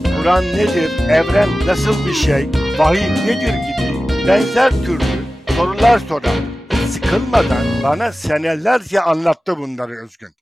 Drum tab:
HH |xxxxxxx-xxxxxxox|xxx-xxxxxxxxxxo-|----------------|o---------------|
SD |---ooo-----oo---|----o-------o-o-|o--o-o--o--o-o-o|----------------|
FT |----------------|----------------|----------------|o---------------|
BD |o-o---o-o-o---o-|o-o---o---o---o-|o--o-o--o--o-o-o|o---------------|